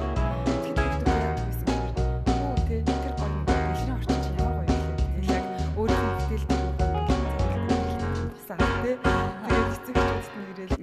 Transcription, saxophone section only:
0.16 C#4 E4 G#4
0.77 C#4 E4 G#4
8.60 A#3 C#4 F#4
9.04 A#3 C#4 F#4
9.49 A#3 C#4 F#4
9.95 A#3 C#4 F#4

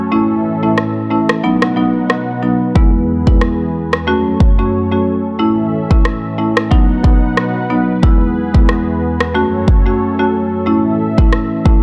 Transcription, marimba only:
0.12 A3 C#4 E4
0.63 A3 C#4 E4
1.11 A3 C#4 E4
1.44 F#3 B3 D#4
1.76 F#3 B3 D#4
2.42 F#3 B3 D#4
2.75 G#3 B3 E4
3.27 G#3 B3 E4
4.07 A3 C#4 F#4
4.59 A3 C#4 F#4
4.92 A3 C#4 F#4
5.39 A3 C#4 E4
5.90 A3 C#4 E4
6.38 A3 C#4 E4
6.71 F#3 B3 D#4
7.04 F#3 B3 D#4
7.70 F#3 B3 D#4
8.03 G#3 B3 E4
8.54 G#3 B3 E4
9.34 A3 C#4 F#4
9.86 A3 C#4 F#4
10.19 A3 C#4 F#4
10.66 A3 C#4 E4
11.18 A3 C#4 E4
11.65 A3 C#4 E4

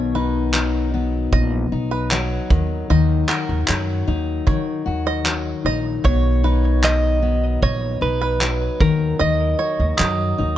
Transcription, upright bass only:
Already playing: B1
1.33 A#1
1.72 B1
2.51 D#2
2.90 D#2
3.49 D#2
3.69 F#2
4.08 D#2
4.47 D#3
4.87 D#2
5.65 A#1
6.05 B1
7.63 A#1
8.02 B1
8.80 D#2
9.21 D#2
9.80 D#2
10.00 F#2
10.39 D#2

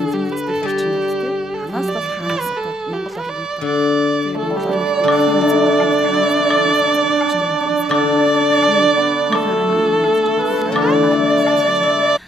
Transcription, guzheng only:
Already playing: D3
0.63 G3
3.61 D3
5.04 D3
5.41 A3
5.78 D4
6.13 E4
6.49 A4
7.89 D3
10.72 D3
11.11 A3
11.48 D4
11.83 E4

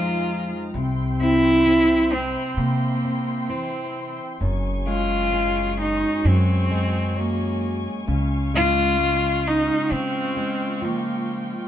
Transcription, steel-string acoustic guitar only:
Already playing: F2 F3 G#3 D#4 G#4
0.75 C3
1.21 C4
1.66 C4
3.05 C4
3.50 E3
4.41 F#2
4.87 G#3
5.33 G#3
6.71 G#3
7.16 F#3
8.08 C#3
8.54 G#3
9.00 G#3
10.37 G#3
10.82 F3

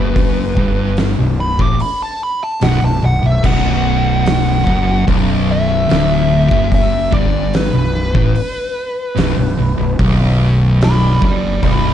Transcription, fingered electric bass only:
Already playing: F#1
0.57 G1
1.19 B0
1.59 A1
2.62 B0
2.83 B0
3.03 B0
3.24 B0
3.44 B0
4.67 F#1
5.08 B0
5.91 D1
6.51 F#1
7.13 G1
7.74 B0
8.15 A1
9.17 B0
9.37 B0
9.58 B0
9.79 B0
9.99 B0
11.22 F#1
11.63 B0

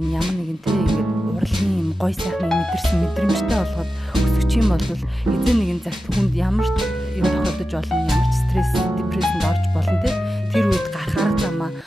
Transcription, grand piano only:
Already playing: B5
0.66 F#2 C#3 E3 G#3 A3
0.87 E3 G#3 A3 C#4
2.20 A4
2.32 C#5
2.43 E5
2.51 G#5
2.68 F#5
2.85 E5
3.01 G#4
3.17 C#5
3.29 E3 G3 B3 D#4
3.35 E5
3.51 D#5
4.15 E3 G3 B3 D#4
5.26 E3 G3 A#3 C4
6.59 A4
6.81 B4
7.22 D3 F#3 A3 C#4 C#5
7.48 D5
7.91 F#5
8.12 A5
8.57 G#5
8.73 F3 F#3 A3 C#4
8.78 F#5
9.23 G#5
9.44 F5
9.88 E5
10.10 D#5
10.54 C#5
10.76 C5
11.16 E3 G#3 B3 C#4 A#4
11.41 B4

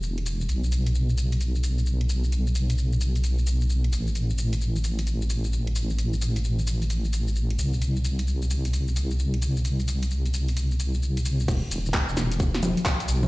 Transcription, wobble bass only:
Already playing: E1
0.49 B1
3.93 A1
7.59 C2
11.48 E1
11.71 E1
11.86 E1
12.09 E1
13.08 B1

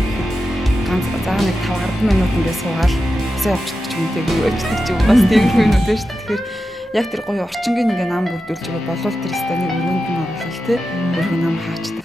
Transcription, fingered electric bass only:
Already playing: F1
1.02 D1
1.38 A1
2.11 G1
2.83 C2
3.18 C2
4.28 D1
5.36 D1

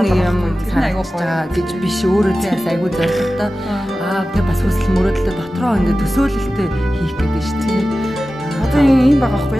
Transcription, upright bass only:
0.08 G1
1.50 D2
2.92 G1
4.34 F1
5.76 G1
6.47 A1
6.71 B1
6.95 D2
7.18 D2
8.61 C2

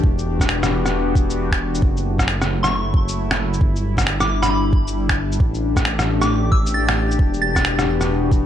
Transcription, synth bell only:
2.63 C#6
4.20 D6
4.42 B5
4.50 B5
6.21 D6
6.52 E6
6.74 A6
7.42 A6
7.55 A6

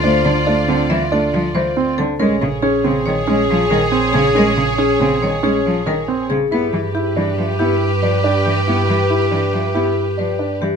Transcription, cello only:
0.04 A3
0.25 D3
0.47 A3
0.68 D3
0.90 E3
1.12 A3
1.33 F3
1.55 E3
1.98 D3
2.20 G#3
2.42 C#3
2.85 C#3
3.07 D#3
3.28 G#3
3.50 F3
3.71 D#3
4.14 C#3
4.36 G#3
4.57 C#3
5.01 C#3
5.22 D#3
5.44 G#3
5.65 F3
5.86 D#3
6.30 C#3
6.52 B3
6.73 E3
7.17 E3
7.38 F3
7.60 B3
8.02 F3
8.45 E3
8.67 B3
8.89 E3
9.31 E3
9.53 F3
9.75 B3
10.19 F3
10.61 E3

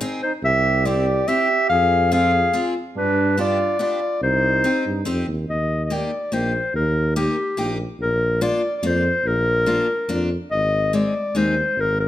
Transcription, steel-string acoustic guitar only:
0.01 C4 D#4 G#4
0.85 C4 E4 G4
1.28 C4 E4 G4
2.12 C4 F4 G#4
2.53 C4 F4 G#4
3.37 B3 D4 G4
3.79 B3 D4 G4
4.64 C4 D#4 G4
5.05 C4 D#4 G4
5.90 A#3 D#4 G4
6.32 A#3 D#4 G4
7.16 A#3 D#4 G4
7.57 A#3 D#4 G4
8.41 A#3 D4 F4
8.83 A#3 D4 F4
9.66 A#3 D4 F4
10.09 A#3 D4 F4
10.93 G#3 C4 D#4
11.35 G#3 C4 D#4

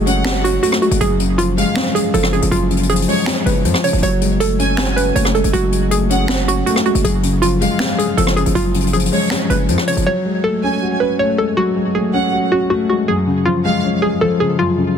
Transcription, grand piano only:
Already playing: F#3 G#3 A3 C#4 F#4
0.06 C#4
0.25 F#4
0.44 C#4
0.63 A3
0.82 G#3
1.01 F#2
1.19 C#3
1.38 F3
1.58 G#3
1.76 C#4
1.95 G#3
2.14 F3
2.33 C#3
2.52 F#2
2.70 C#3
2.90 F3
3.08 G#3
3.27 C#4
3.46 G#3
3.65 F3
3.84 C#3
4.02 F#3
4.21 G#3
4.40 A3
4.59 C#4
4.78 F#4
4.97 C#4
5.16 A3
5.34 G#3
5.53 F#3
5.72 G#3
5.91 A3
6.10 C#4
6.29 F#4
6.48 C#4
6.67 A3
6.86 G#3
7.04 F#2
7.23 C#3
7.42 F3
7.61 G#3
7.80 C#4
7.99 G#3
8.18 F3
8.37 C#3
8.55 F#2
8.74 C#3
8.93 F3
9.12 G#3
9.31 C#4
9.50 G#3
9.69 F3
9.87 C#3
10.06 F#3
10.25 G#3
10.44 A3
10.63 C#4
10.82 F#4
11.01 C#4
11.20 A3
11.38 G#3
11.57 F#3
11.76 G#3
11.95 A3
12.14 C#4
12.33 F#4
12.52 C#4
12.71 A3
12.89 G#3
13.08 F#2
13.27 C#3
13.46 F3
13.65 G#3
13.84 C#4
14.03 G#3
14.22 F3
14.41 C#3
14.59 F#2
14.78 C#3

